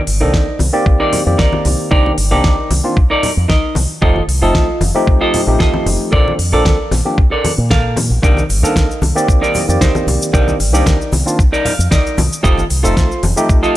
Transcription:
0.07 fingered electric bass G1, open hi-hat
0.20 fingered electric bass C2, tine electric piano D#3 A#3 C4 D4 A4, clean electric guitar D#4 A#4 D5
0.34 kick, snare
0.59 fingered electric bass C2, open hi-hat, high conga
0.73 tine electric piano D#3 A#3 C4 G4 D5
0.86 kick
1.00 clean electric guitar D#4 A#4 D5
1.13 open hi-hat, low conga
1.25 fingered electric bass F2, tine electric piano D#3 A#3 C4 G4 D5
1.38 clean electric guitar D#4 A#4 D5, kick, snare
1.53 high conga
1.65 fingered electric bass C2, open hi-hat, low conga
1.91 fingered electric bass C2, tine electric piano D#3 A#3 C4 D4 G4, clean electric guitar D#4 A#4 D5, kick
2.06 high conga
2.17 fingered electric bass G1, open hi-hat
2.31 fingered electric bass C2, tine electric piano D#3 A#3 C4 D4 G4, clean electric guitar D#4 A#4 D5
2.44 kick, snare
2.70 fingered electric bass C2, open hi-hat, high conga
2.83 tine electric piano D#3 A#3 C4 D4 F4
2.97 kick
3.10 clean electric guitar D#4 A#4 D5
3.23 open hi-hat, low conga
3.37 fingered electric bass F2
3.48 clean electric guitar D#4 A#4 D#5, kick, snare
3.75 fingered electric bass C2, open hi-hat, high conga, low conga
4.01 fingered electric bass F1, tine electric piano F3 A3 C4 D#4 G4, clean electric guitar F4 A4 D#5, kick
4.16 high conga
4.28 fingered electric bass C2, open hi-hat
4.42 fingered electric bass F1, tine electric piano F3 A3 C4 D#4 A4, clean electric guitar F4 A4 D#5
4.55 kick, snare
4.80 fingered electric bass F1, open hi-hat, high conga
4.95 tine electric piano F3 A3 C4 D#4 G4
5.07 kick
5.21 clean electric guitar F4 A4 D#5
5.34 open hi-hat, low conga
5.46 fingered electric bass A1, tine electric piano F3 A3 C4 D#4 G4
5.59 clean electric guitar F4 A4 D#5, kick, snare
5.74 high conga
5.86 fingered electric bass F1, open hi-hat, low conga
6.12 fingered electric bass A#1, tine electric piano F3 A#3 C4 D4 A4, clean electric guitar A4 A#4 D5, kick
6.28 high conga
6.38 fingered electric bass F2, open hi-hat
6.52 fingered electric bass A#1, tine electric piano F3 A#3 C4 D4 A4, clean electric guitar A4 A#4 D5
6.65 kick, snare
6.91 fingered electric bass A#1, snare, open hi-hat, high conga
7.05 tine electric piano F3 A#3 C4 D4 G4
7.18 kick
7.31 clean electric guitar A4 A#4 D5
7.44 open hi-hat, high conga, low conga
7.58 fingered electric bass A#2
7.70 clean electric guitar A4 A#4 F5, kick, snare
7.96 open hi-hat, high conga, low conga
8.10 fingered electric bass A#1
8.22 fingered electric bass C2, tine electric piano D#3 A#3 C4 D4 G4, clean electric guitar D#4 A#4 D5, kick, cabasa, shaker
8.37 high conga, shaker
8.49 fingered electric bass G1, open hi-hat, cabasa
8.63 fingered electric bass C2, tine electric piano D#3 A#3 C4 D4 A4, clean electric guitar D#4 A#4 F5, cabasa, shaker
8.76 kick, snare, cabasa, shaker
8.91 shaker
9.01 fingered electric bass C2, open hi-hat, high conga, cabasa
9.15 tine electric piano D#3 A#3 C4 G4 D5, cabasa, shaker
9.28 kick, cabasa, shaker
9.41 clean electric guitar D#4 A#4 D5, shaker
9.54 open hi-hat, low conga, cabasa
9.68 fingered electric bass F2, tine electric piano D#3 A#3 C4 G4 D5, cabasa, shaker
9.81 clean electric guitar D#4 A#4 C5, kick, snare, cabasa, shaker
9.95 high conga, shaker
10.07 fingered electric bass C2, open hi-hat, low conga, cabasa
10.22 cabasa, shaker
10.33 fingered electric bass C2, tine electric piano D#3 A#3 C4 D4 G4, clean electric guitar D#4 A#4 D5, kick, cabasa, shaker
10.48 high conga, shaker
10.59 fingered electric bass G1, open hi-hat, cabasa
10.73 fingered electric bass C2, tine electric piano D#3 A#3 C4 D4 G4, clean electric guitar D#4 A#4 D5, cabasa, shaker
10.86 kick, snare, cabasa, shaker
11.02 shaker
11.12 fingered electric bass C2, open hi-hat, high conga, cabasa
11.26 tine electric piano D#3 A#3 C4 D4 F4, cabasa, shaker
11.39 kick, cabasa, shaker
11.52 clean electric guitar D#4 A#4 D5, shaker
11.65 clean electric guitar F5, open hi-hat, low conga, cabasa
11.79 fingered electric bass F2, cabasa, shaker
11.91 clean electric guitar D#4 A#4 D5 D#5, kick, snare, cabasa, shaker
12.07 shaker
12.18 fingered electric bass C2, open hi-hat, high conga, low conga, cabasa
12.32 cabasa, shaker
12.43 fingered electric bass F1, tine electric piano F3 A3 C4 D#4 G4, clean electric guitar F4 A4 D#5, kick, cabasa, shaker
12.58 high conga, shaker
12.70 fingered electric bass C2, open hi-hat, cabasa
12.83 fingered electric bass F1, tine electric piano F3 A3 C4 D#4 A4, clean electric guitar F4 A4 C5, cabasa, shaker
12.97 kick, snare, cabasa, shaker
13.12 shaker
13.23 fingered electric bass F1, open hi-hat, high conga, cabasa
13.36 tine electric piano F3 A3 C4 D#4 G4, cabasa, shaker
13.49 kick, cabasa, shaker
13.63 clean electric guitar F4 A4 D#5, shaker

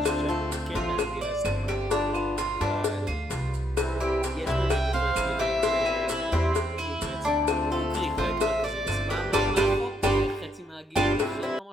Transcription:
Already playing: upright bass D2, cuban tres D4
0.05 steel-string acoustic guitar D3 A3 C4 F4, cowbell, claves, maracas
0.28 steel-string acoustic guitar A3 C4 F4, cuban tres A4, maracas
0.51 steel-string acoustic guitar D3 A3 C4 F4, cowbell, maracas
0.74 upright bass A1, steel-string acoustic guitar A3 C4 F4, cuban tres F4, cowbell, maracas
0.98 muted steel-string acoustic guitar stroke, cowbell, claves, maracas
1.21 cuban tres D5, maracas
1.44 upright bass G1, steel-string acoustic guitar D3 A3 C4 F4, cowbell, claves, maracas
1.68 cuban tres G4, cowbell, maracas
1.90 steel-string acoustic guitar G3 B3 F4, cuban tres D4, cowbell, maracas
2.13 steel-string acoustic guitar B3 F4, claves, maracas
2.36 steel-string acoustic guitar G3 B3 F4, cuban tres F4, cowbell, maracas
2.60 upright bass G2, steel-string acoustic guitar B3 F4, cuban tres D4, cowbell, maracas
2.83 muted steel-string acoustic guitar stroke, cowbell, maracas
3.07 upright bass D2, cuban tres F4, claves, maracas
3.30 upright bass C2, steel-string acoustic guitar G3 B3 F4, cowbell, maracas
3.54 maracas
3.77 steel-string acoustic guitar C3 E3 G3 C4 E4, cowbell, claves, maracas
4.00 steel-string acoustic guitar E3 G3 C4 E4, cuban tres G4, maracas
4.23 steel-string acoustic guitar E3 G3 C4 E4, cowbell, maracas
4.46 upright bass C2, steel-string acoustic guitar E3 G3 C4 E4, cuban tres E4, nylon-string guitar C5, clarinet E5, cowbell, maracas
4.69 nylon-string guitar E5, clarinet G5, muted steel-string acoustic guitar stroke, cowbell, claves, maracas
4.93 cuban tres C5, nylon-string guitar C5, clarinet F5, maracas
5.15 upright bass A1, steel-string acoustic guitar E3 G3 C4 E4, cowbell, claves, maracas
5.39 cuban tres G4, nylon-string guitar C5, clarinet E5, cowbell, maracas
5.62 steel-string acoustic guitar E3 G3 C4 E4, cuban tres C4, cowbell, maracas
5.85 steel-string acoustic guitar G3 C4 E4, claves, maracas
6.08 steel-string acoustic guitar E3 G3 C4 E4, cuban tres E4, cowbell, maracas
6.32 upright bass E2, steel-string acoustic guitar G3 C4 E4, cuban tres C4, cowbell, maracas
6.55 muted steel-string acoustic guitar stroke, cowbell, maracas
6.78 cuban tres E4, claves, maracas
7.01 upright bass D2, steel-string acoustic guitar E3 G3 C4 E4, cowbell, maracas
7.24 cuban tres D4, maracas
7.47 steel-string acoustic guitar D3 A3 C4 F4, cowbell, claves, maracas
7.71 steel-string acoustic guitar A3 C4 F4, cuban tres A4, maracas
7.94 steel-string acoustic guitar D3 A3 C4 F4, cowbell, maracas
8.17 upright bass A1, steel-string acoustic guitar A3 C4 F4, cuban tres F4, nylon-string guitar A4, clarinet C5, cowbell, maracas
8.40 nylon-string guitar C5, clarinet E5, muted steel-string acoustic guitar stroke, cowbell, claves, maracas
8.63 nylon-string guitar A4, cuban tres D5, clarinet D5, maracas
8.86 upright bass G1, steel-string acoustic guitar D3 A3 C4 F4, cowbell, claves, maracas
9.10 cuban tres G4, nylon-string guitar G4, clarinet B4, cowbell, maracas
9.33 upright bass G1, steel-string acoustic guitar G3 B3 D4, cuban tres D4 F4 G4, nylon-string guitar F4 G4 B4, clarinet D5, cowbell, claves, maracas
9.56 upright bass G1, steel-string acoustic guitar G3 B3 D4, cuban tres D4 F4 G4, nylon-string guitar F4 G4 B4, clarinet D5, cowbell, claves, maracas
10.03 upright bass G1, steel-string acoustic guitar G3 B3 D4, cuban tres D4 F4 G4, nylon-string guitar F4 G4 B4, clarinet D5, cowbell, claves, maracas
10.96 upright bass G1, steel-string acoustic guitar G3 B3 D4, cuban tres D4 F4 G4, nylon-string guitar F4 G4 B4, clarinet D5, cowbell, claves, maracas
11.19 steel-string acoustic guitar C3 E3 G3 C4 E4, cowbell, claves, maracas
11.42 steel-string acoustic guitar E3 G3 C4 E4, cuban tres E4, maracas

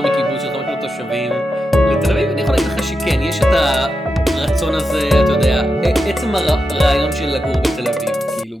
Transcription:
Already playing: synth keys D3 F#3 A3 F#4 A4, flute section D4 A4 F#5
0.04 grand piano C#5
0.25 grand piano D5
0.67 grand piano E5
1.10 grand piano D5
1.31 grand piano C#5
1.52 grand piano C#5
1.72 808-style bass C#2, synth keys C#3 E3 G#3 E4 G#4, flute section E4 G#4 E5, grand piano C#5, kick, closed hi-hat
1.94 808-style bass G#2, grand piano D5
2.05 808-style bass G#2, kick, closed hi-hat
2.15 grand piano D5
2.47 808-style bass C#2, grand piano E5, kick
2.58 snare, closed hi-hat
2.79 cross-stick, closed hi-hat
3.00 closed hi-hat
3.11 808-style bass G#2, kick, closed hi-hat
3.32 closed hi-hat
3.42 808-style bass C#2, grand piano C#5, kick, closed hi-hat
3.63 grand piano D5
3.74 closed hi-hat
4.06 808-style bass B1, grand piano E5
4.16 808-style bass E2, kick
4.27 snare, closed hi-hat
4.48 808-style bass C#2, grand piano D5, kick, closed hi-hat
4.58 closed hi-hat
4.69 grand piano C#5
4.80 closed hi-hat
4.90 grand piano C#5, open hi-hat
5.01 closed hi-hat
5.10 808-style bass D2, synth keys D3 F#3 A3 F#4 A4, flute section D4 A4 F#5, grand piano C#5, kick, closed hi-hat
5.32 808-style bass A2, grand piano D5
5.43 808-style bass D2, kick, closed hi-hat
5.53 grand piano D5
5.75 808-style bass F#3
5.85 808-style bass D2, grand piano E5, kick
5.96 snare, closed hi-hat
6.17 cross-stick, closed hi-hat
6.38 closed hi-hat
6.49 808-style bass D2, kick, closed hi-hat
6.70 808-style bass F#2, closed hi-hat
6.80 808-style bass D2, grand piano C#5, kick, closed hi-hat
7.01 grand piano D5
7.12 closed hi-hat
7.43 808-style bass D2, grand piano E5
7.54 808-style bass D2, kick
7.65 snare, closed hi-hat
7.86 grand piano D5, cross-stick, closed hi-hat
7.93 cross-stick, closed hi-hat
8.00 closed hi-hat
8.07 grand piano C#5, closed hi-hat
8.14 closed hi-hat
8.21 closed hi-hat
8.28 grand piano C#5, open hi-hat
8.39 closed hi-hat

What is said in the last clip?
מקיבוץ של 500 תושבים לתל אביב אני יכול להגיד לך שכן יש את הרצון הזה אתה יודע עצם הרעיון של לגור בתל אביב כאילו